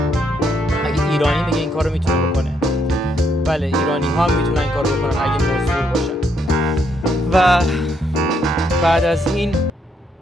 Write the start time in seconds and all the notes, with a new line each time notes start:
Already playing: D3 D4 F4 A4 D5
0.13 A#1 C4 C5, kick, closed hi-hat, tambourine
0.39 A1 A3 D4 F4 A4 D5, snare, closed hi-hat, tambourine
0.69 G2 A3 A4, kick, closed hi-hat, tambourine
0.83 D2
0.96 D3 G3 D4 F4 G4 A4 D5, kick, closed hi-hat, tambourine
1.24 A1 F3 F4, kick, closed hi-hat, tambourine
1.51 D4 F4 A4 D5, snare, closed hi-hat, tambourine
1.80 G1, kick, closed hi-hat, tambourine
1.94 E2
2.07 F2 C4 F4 A4 C5, kick, closed hi-hat, tambourine
2.35 D2, kick, closed hi-hat, tambourine
2.62 C2 C4 F4 A4 C5, snare, closed hi-hat, tambourine
2.90 A2, kick, snare, closed hi-hat, tambourine
3.04 D2
3.17 D#2 C4 F4 A4 C5, kick, closed hi-hat, tambourine
3.45 kick, closed hi-hat, tambourine
3.59 F2
3.72 G2 C4 F4 A4 C5, snare, closed hi-hat, tambourine
4.00 D#2 F2, open hi-hat, tambourine
4.15 A1
4.26 A#1 A#2 D4 F4 G#4 A#4, kick, closed hi-hat, tambourine
4.56 G#1 C4 C5, kick, closed hi-hat, tambourine
4.82 G1 A#3 D4 F4 G#4 A#4, snare, closed hi-hat, tambourine
5.11 F2 G#3 G#4, kick, snare, closed hi-hat, tambourine
5.25 G#1
5.38 A#1 G3 D4 F4 G4 G#4 A#4, kick, closed hi-hat, tambourine
5.67 F3 F4, kick, closed hi-hat, tambourine
5.81 C2
5.94 D4 F4 G#4 A#4, snare, closed hi-hat, tambourine
6.23 A#1, kick, closed hi-hat, tambourine
6.37 D2, snare
6.48 D#2 D#3 A#3 D#4 G4 A#4, kick, closed hi-hat, tambourine
6.77 C2, kick, closed hi-hat, tambourine
7.03 A#1 A#3 D#4 G4 A#4, snare, closed hi-hat, tambourine
7.32 G2, kick, closed hi-hat, tambourine
7.46 C2
7.60 D2 A#3 D#4 G4 A#4, kick, tambourine
7.89 tambourine
8.01 D#2
8.14 F2 A#3 D#4 G4 A#4, tambourine
8.29 snare
8.43 D2 D#2, snare, tambourine
8.57 E2, snare
8.70 F1 F2 C5, kick, crash, tambourine
8.90 F5
8.96 D5, kick, closed hi-hat, tambourine
9.12 F1
9.26 C2, snare, closed hi-hat, tambourine
9.52 F2 F3 A3 C4 C5, kick, snare, closed hi-hat, tambourine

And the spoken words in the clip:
اگه ایرانی میگه این کار رو می‌تونه بکنه؟ بله ایرانی ها می‌تونن این کار رو بکنن اگه مزدور باشن. و بعد از این